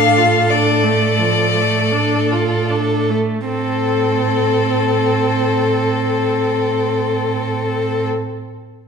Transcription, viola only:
0.00 0.19 D4 soft
0.17 0.51 F4 soft
0.49 0.85 D4 soft
0.84 1.20 A3 soft
1.19 1.56 F3 soft
1.55 1.93 A3 soft
1.92 2.32 D4 soft
2.31 2.71 F4 soft
2.69 3.11 D4 soft
3.10 3.47 A3 soft
3.48 8.07 C4 soft

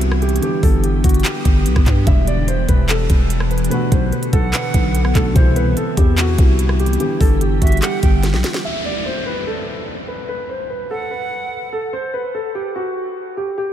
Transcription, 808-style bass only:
0.00 0.40 C2 loud
0.63 1.02 G1 loud
1.04 1.24 G1 loud
1.45 1.67 G1 loud
1.66 1.76 B1 loud
1.76 1.86 G1 loud
1.86 2.06 G2 loud
2.07 2.66 E1 loud
2.69 3.08 E1 loud
3.10 3.69 E1 loud
3.92 4.12 B1 loud
4.33 4.53 B1 loud
4.74 5.14 B1 loud
5.15 5.35 B1 loud
5.36 5.75 C2 loud
5.97 6.37 E2 loud
6.39 6.98 C2 loud
7.21 7.60 G1 loud
7.62 7.81 G1 loud
8.03 8.35 G1 loud
8.34 8.43 B1 loud

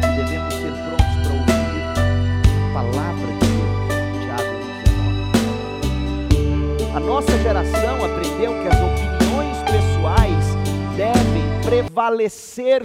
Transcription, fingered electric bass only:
0.00 0.95 E1 medium
0.99 1.92 E1 medium
1.96 2.41 F#1 medium
2.45 3.37 G1 medium
3.41 4.82 G1 medium
4.86 5.79 G1 medium
5.83 6.28 C2 medium
6.31 7.24 D2 loud
7.28 8.69 D2 medium
8.73 9.66 D2 medium
9.71 10.15 F#1 medium
10.18 11.11 G1 loud
11.16 11.88 G1 medium

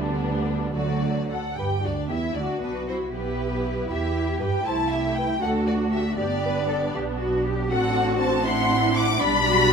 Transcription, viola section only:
0.00 0.73 G3 medium
0.00 0.74 B3 soft
0.75 1.37 F#3 soft
0.75 1.36 A3 soft
1.57 1.82 G4 soft
1.84 2.10 D4 soft
2.10 2.36 E4 medium
2.35 2.62 D4 soft
2.62 2.87 B3 soft
2.88 2.96 C4 soft
3.13 3.88 B3 medium
3.90 4.41 E4 medium
4.40 4.66 G4 medium
4.65 5.38 A3 soft
4.65 5.38 E4 soft
5.42 6.16 A3 soft
5.42 6.17 D4 medium
6.18 7.70 B3 medium
6.18 7.67 D4 medium
7.70 8.43 C4 medium
7.70 8.43 D4 medium
8.44 9.19 C4 medium
8.44 9.19 D4 medium
9.20 9.72 G3 medium
9.20 9.72 D4 medium

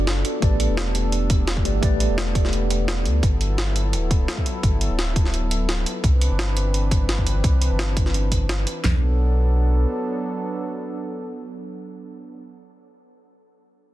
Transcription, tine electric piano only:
0.00 0.44 B3 medium
0.00 0.44 F#4 medium
0.00 0.44 A4 medium
0.00 0.44 D5 loud
0.40 1.62 A3 medium
0.40 1.63 G4 medium
0.40 1.63 B4 medium
0.40 1.64 D5 medium
1.64 1.79 A3 medium
1.64 1.79 G4 medium
1.64 1.80 B4 medium
1.64 1.80 D5 medium
1.81 2.85 A3 medium
1.81 2.86 G4 medium
1.81 2.86 B4 medium
1.81 2.87 D5 loud

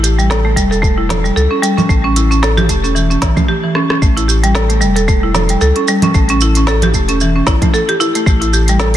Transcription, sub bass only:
0.00 0.58 A1 loud
0.56 1.32 E1 loud
1.36 1.48 C#2 medium
1.89 2.70 A1 loud
2.69 3.17 E1 loud
3.22 3.33 A1 medium
4.02 4.83 A1 loud
4.82 5.57 E1 loud
5.61 5.73 C#2 medium
6.15 6.95 A1 loud
6.94 7.42 E1 medium
7.47 7.58 A1 medium
8.27 8.96 A1 loud

